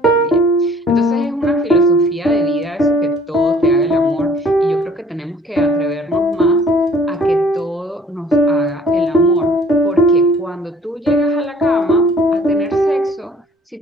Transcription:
0.04 0.20 A#4 medium
0.31 0.63 F4 medium
0.87 1.19 A#3 medium
1.42 1.58 D4 medium
1.70 2.02 F4 medium
2.25 2.56 D4 medium
2.79 3.11 D4 medium
3.34 3.50 E4 medium
3.63 3.79 F4 medium
3.90 4.06 E4 medium
4.18 4.34 D4 medium
4.46 4.77 G4 medium
5.56 5.88 D4 medium
6.12 6.27 E4 medium
6.40 6.55 F4 medium
6.67 6.82 E4 medium
6.93 7.09 D4 medium
7.21 7.52 G4 medium
8.31 8.63 D4 medium
8.86 9.02 E4 medium
9.15 9.30 F4 medium
9.41 9.57 E4 medium
9.69 9.85 D4 medium
9.97 10.29 F4 medium
11.06 11.38 D4 medium
11.61 11.77 E4 medium
11.89 12.05 F4 medium
12.17 12.33 E4 medium
12.44 12.60 D4 medium
12.72 13.03 G4 medium

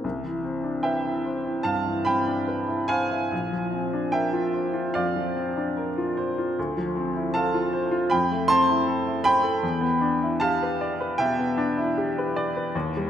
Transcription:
0.04 1.61 C2 soft
0.24 0.56 E3 soft
0.44 0.77 C4 soft
0.64 0.96 D4 soft
0.83 1.17 B4 soft
0.83 1.61 E5 soft
0.83 1.64 G5 medium
1.05 1.37 E4 soft
1.25 1.57 C5 soft
1.45 1.77 E4 soft
1.63 1.98 G2 soft
1.63 2.03 F5 medium
1.63 2.06 A5 medium
1.86 2.19 E3 soft
2.05 2.40 C4 soft
2.05 2.86 G5 medium
2.05 2.89 B5 medium
2.27 2.61 D4 soft
2.48 2.81 B4 soft
2.68 3.02 E4 soft
2.88 3.23 C5 soft
2.88 4.10 F5 medium
2.88 4.13 G#5 medium
3.11 3.32 E4 soft
3.32 4.91 A#1 soft
3.53 3.86 F3 soft
3.72 4.05 C4 soft
3.93 4.26 D4 soft
4.12 4.46 A#4 soft
4.12 4.91 E5 medium
4.12 4.94 G5 medium
4.33 4.66 F4 soft
4.54 4.87 C5 soft
4.73 5.07 F4 soft
4.94 5.29 F2 soft
4.94 6.13 D5 medium
4.94 6.17 F5 medium
5.16 5.49 F3 soft
5.36 5.69 C4 soft
5.57 5.89 D4 soft
5.77 6.09 A#4 soft
5.98 6.30 F4 soft
6.17 6.49 C5 medium
6.38 6.58 F4 soft
6.59 8.08 D2 medium
6.77 7.08 F3 soft
6.96 7.27 C4 soft
7.16 7.47 E4 soft
7.34 7.66 A4 soft
7.34 8.07 F5 medium
7.34 8.11 A5 medium
7.54 7.85 F4 soft
7.73 8.04 C5 medium
7.91 8.11 F4 medium
8.10 9.59 F2 medium
8.10 8.46 G5 medium
8.10 8.48 B5 medium
8.31 8.61 A3 soft
8.48 8.80 C4 soft
8.48 9.20 A5 medium
8.48 9.23 C6 loud
8.69 8.98 E4 soft
8.87 9.17 A4 soft
9.06 9.36 E4 soft
9.24 9.56 C5 medium
9.24 10.38 G5 medium
9.24 10.41 B5 loud
9.43 9.62 A4 soft
9.63 11.15 E2 medium
9.81 10.13 B3 medium
10.01 10.33 D4 soft
10.23 10.54 E4 medium
10.40 10.73 G4 soft
10.40 11.15 F5 medium
10.40 11.18 A5 medium
10.62 10.93 B4 soft
10.81 11.12 D5 soft
11.00 11.31 B4 medium
11.18 11.50 B2 soft
11.18 12.32 E5 medium
11.18 12.35 G5 medium
11.39 11.70 B3 soft
11.58 11.89 D4 medium
11.77 12.08 E4 soft
11.98 12.28 G4 medium
12.18 12.48 B4 medium
12.36 12.67 D5 medium
12.56 12.75 B4 soft
12.75 13.10 D#2 medium
12.97 13.10 G3 medium

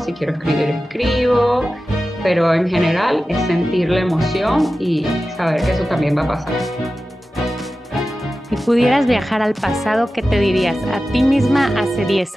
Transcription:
0.45 0.53 C#2 medium
0.45 0.54 C#3 medium
0.45 0.72 D#4 soft
0.45 0.73 G#4 medium
0.45 0.73 F5 soft
1.02 1.12 G#1 medium
1.02 1.12 G#2 medium
1.02 1.30 D#4 medium
1.02 1.30 A#4 medium
1.02 1.29 D#5 medium
1.02 taiko soft
1.32 1.40 G#1 soft
1.32 1.40 G#2 soft
1.32 1.40 D#4 soft
1.32 1.41 G#4 soft
1.32 1.40 A#4 soft
1.60 1.68 G#1 soft
1.60 1.69 G#2 soft
1.60 1.69 D#4 soft
1.60 1.68 G#4 soft
1.89 1.97 G#1 medium
1.89 1.97 G#2 medium
1.89 2.16 D#4 soft
1.89 2.16 A#4 medium
1.89 2.17 D#5 soft
1.89 taiko soft
2.18 2.26 G#1 soft
2.18 2.26 G#2 soft
2.18 2.26 D#4 soft
2.18 2.28 G#4 soft
2.18 2.27 A#4 soft
2.75 2.83 G#1 medium
2.75 2.83 G#2 medium
2.75 3.03 D#4 medium
2.75 3.03 A#4 medium
2.75 3.03 D#5 medium
3.32 3.40 A#1 medium
3.32 3.42 A#2 medium
3.32 3.60 D#4 soft
3.32 3.60 F#4 medium
3.32 3.60 D#5 soft
3.61 3.69 A#1 soft
3.61 3.71 A#2 soft
3.61 3.70 D#4 soft
3.61 3.71 D#4 soft
3.61 3.71 A#4 soft
3.89 3.97 A#1 soft
3.89 3.99 A#2 soft
3.89 4.00 A#3 soft
3.89 3.99 D#4 soft
3.89 3.98 F#4 soft
4.19 4.27 A#1 medium
4.19 4.28 A#2 medium
4.19 4.46 D#4 medium
4.19 4.47 F#4 medium
4.19 4.46 D#5 medium
4.46 4.56 A#1 soft
4.46 4.57 A#2 soft
4.46 4.57 D#4 soft
4.46 4.54 A#4 soft
5.04 5.13 A#1 medium
5.04 5.14 A#2 medium
5.04 5.32 D#4 medium
5.04 5.33 F#4 medium
5.04 5.31 D#5 medium
5.63 5.71 B1 medium
5.63 5.72 B2 medium
5.63 5.90 D#4 medium
5.63 5.90 F#4 medium
5.63 5.90 B4 medium
5.63 taiko medium
5.92 6.00 B1 soft
5.92 6.00 B2 soft
5.92 6.00 D#4 soft
5.92 6.01 D#4 soft
5.92 6.00 F#4 soft
6.20 6.29 B1 soft
6.20 6.29 B2 soft
6.20 6.31 B3 soft
6.20 6.28 D#4 soft
6.20 6.30 D#4 soft
6.49 6.57 B1 medium
6.49 6.57 B2 medium
6.49 6.76 D#4 medium
6.49 6.77 F#4 medium
6.49 6.76 B4 medium
6.78 6.86 B1 soft
6.78 6.87 B2 soft
6.78 6.87 D#4 soft
6.78 6.87 F#4 soft
7.36 7.44 B1 medium
7.36 7.44 B2 soft
7.36 7.63 D#4 medium
7.36 7.63 F#4 medium
7.36 7.63 B4 medium
7.93 8.01 C#2 medium
7.93 8.01 C#3 medium
7.93 8.20 D#4 medium
7.93 8.20 F4 medium
7.93 8.20 G#4 medium
8.21 8.32 C#2 soft
8.21 8.30 C#3 soft
8.21 8.30 D#4 soft
8.21 8.29 F4 soft
8.51 8.60 C#2 soft
8.51 8.59 C#3 soft
8.51 8.61 C#4 soft
8.51 8.59 D#4 soft
8.80 8.88 C#2 medium
8.80 8.88 C#3 medium
8.80 9.06 D#4 soft
8.80 9.07 F4 soft
8.80 9.07 G#4 soft
9.08 9.17 F#1 soft
9.08 9.16 F#2 soft
9.08 9.17 C#4 soft
9.08 9.18 F#4 soft
9.08 9.17 G#4 soft
9.66 9.74 F#1 soft
9.66 9.74 F#2 soft
9.66 9.93 C#4 soft
9.66 9.94 G#4 soft
9.66 9.93 A#4 soft
10.23 10.31 G#1 soft
10.23 10.34 G#1 soft
10.23 10.32 G#2 soft
10.23 12.19 D#3 soft
10.23 12.19 G#3 soft
10.23 10.77 B3 medium
10.23 10.51 B4 soft
10.23 10.52 D#5 soft
10.23 taiko medium
10.51 10.63 G#1 soft
10.51 10.60 G#1 soft
10.51 10.60 G#2 soft
10.51 10.80 B4 soft
10.51 10.81 D#5 soft
10.81 10.92 G#1 soft
10.81 10.89 G#1 soft
10.81 10.89 G#2 soft
10.81 11.39 D#4 medium
10.81 11.09 B4 soft
10.81 11.10 D#5 soft
11.10 11.18 G#1 soft
11.10 11.22 G#1 soft
11.10 11.18 G#2 soft
11.10 11.37 B4 soft
11.10 11.38 D#5 soft
11.10 11.39 D#5 soft
11.10 taiko soft
11.38 11.46 G#1 soft
11.38 11.50 G#1 soft
11.38 11.46 G#2 soft
11.38 12.19 F4 medium
11.38 11.67 B4 soft
11.38 11.67 D#5 soft
11.38 11.68 D#5 soft
11.66 11.75 G#1 soft
11.66 11.79 G#1 soft
11.66 11.74 G#2 soft
11.66 11.95 B4 soft
11.66 11.96 D#5 soft
11.95 12.03 G#1 soft
11.95 12.08 G#1 soft
11.95 12.03 G#2 soft
11.95 12.19 B4 soft
11.95 12.19 D#5 soft

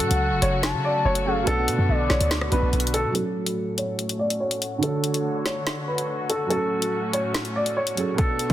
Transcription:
0.00 0.10 A2 loud
0.00 1.45 C#3 medium
0.00 1.21 F#3 medium
0.00 1.45 F#3 medium
0.00 3.12 A3 medium
0.00 1.22 C#4 medium
0.00 1.24 F#4 medium
0.00 3.11 F#4 loud
0.00 0.38 A4 loud
0.00 1.25 A4 medium
0.00 0.59 F#5 loud
0.00 closed hi-hat medium
0.11 0.33 C#2 loud
0.11 closed hi-hat medium
0.32 0.42 F1 loud
0.42 0.75 F#1 loud
0.42 0.81 C#5 medium
0.42 closed hi-hat medium
0.63 1.22 A5 loud
0.63 snare loud
0.63 closed hi-hat medium
0.74 0.84 C#3 loud
0.85 1.02 D5 medium
1.05 1.45 F#1 loud
1.05 1.45 C#5 medium
1.15 closed hi-hat medium
1.24 1.46 F#3 medium
1.24 1.47 C#4 medium
1.24 1.47 G#4 soft
1.24 1.46 F5 medium
1.28 1.48 A4 medium
1.43 2.48 B2 medium
1.43 2.49 B3 medium
1.47 1.69 B1 loud
1.47 3.13 D3 medium
1.47 3.13 B3 medium
1.47 2.51 D4 medium
1.47 2.06 A4 loud
1.47 1.87 F#5 loud
1.47 closed hi-hat medium
1.51 2.52 A4 medium
1.68 1.78 B2 loud
1.68 closed hi-hat medium
1.78 1.89 F#2 loud
1.89 2.09 B1 loud
1.89 2.69 D5 loud
2.09 2.20 B1 loud
2.09 2.49 C#5 medium
2.09 snare medium
2.20 2.51 D2 loud
2.20 closed hi-hat medium
2.31 snare loud
2.31 closed hi-hat medium
2.41 cross-stick loud
2.50 2.62 B1 loud
2.50 3.14 B2 medium
2.50 3.15 B3 soft
2.50 3.15 D4 soft
2.50 2.91 B4 medium
2.50 closed hi-hat medium
2.54 3.15 F#4 medium
2.62 2.73 B1 loud
2.73 3.06 B1 loud
2.73 closed hi-hat soft
2.80 closed hi-hat medium
2.87 closed hi-hat medium
2.94 3.12 A4 medium
2.94 closed hi-hat medium
3.04 3.14 B2 loud
3.11 4.77 F#3 medium
3.11 4.79 C#4 medium
3.15 4.81 A2 medium
3.15 4.81 A3 medium
3.15 4.81 C#4 medium
3.15 8.14 F#4 medium
3.15 4.80 F#4 medium
3.15 3.74 A4 loud
3.15 closed hi-hat medium
3.19 4.82 A4 medium
3.46 closed hi-hat medium
3.78 4.17 C#5 medium
3.78 closed hi-hat medium
3.99 closed hi-hat medium
4.09 closed hi-hat medium
4.19 4.37 D5 medium
4.30 closed hi-hat medium
4.40 4.80 C#5 medium
4.51 closed hi-hat medium
4.62 closed hi-hat medium
4.78 6.45 D3 medium
4.78 6.46 D4 medium
4.83 6.49 D3 medium
4.83 6.49 A3 medium
4.83 6.48 F#4 medium
4.83 5.42 A4 loud
4.83 6.49 C#5 medium
4.83 closed hi-hat medium
4.87 6.49 C#5 medium
5.04 closed hi-hat medium
5.14 closed hi-hat medium
5.46 5.85 C#5 medium
5.46 snare medium
5.46 closed hi-hat medium
5.67 snare loud
5.67 closed hi-hat medium
5.88 6.27 B4 medium
5.98 closed hi-hat medium
6.30 6.48 A4 medium
6.30 closed hi-hat medium
6.46 7.92 F#3 medium
6.46 7.94 C#4 medium
6.46 7.10 A4 loud
6.51 8.17 A2 medium
6.51 8.17 A3 medium
6.51 8.17 C#4 medium
6.51 7.95 F#4 medium
6.51 closed hi-hat medium
6.55 7.97 A4 medium
6.82 closed hi-hat medium
7.13 7.53 C#5 medium
7.13 closed hi-hat medium
7.34 snare loud
7.34 closed hi-hat medium
7.45 closed hi-hat medium
7.56 7.74 D5 medium
7.66 closed hi-hat medium
7.77 8.16 C#5 medium
7.87 closed hi-hat medium
7.95 8.17 F#3 soft
7.95 8.18 C#4 soft
7.95 8.19 G#4 soft
7.95 closed hi-hat medium
7.99 8.19 A4 medium
8.14 8.52 B2 medium
8.14 8.52 B3 medium
8.18 8.52 B2 medium
8.18 8.52 A3 medium
8.18 8.52 D4 medium
8.18 8.52 F#4 medium
8.18 8.52 A4 loud
8.18 kick loud
8.18 closed hi-hat medium
8.23 8.52 A4 medium
8.39 closed hi-hat medium

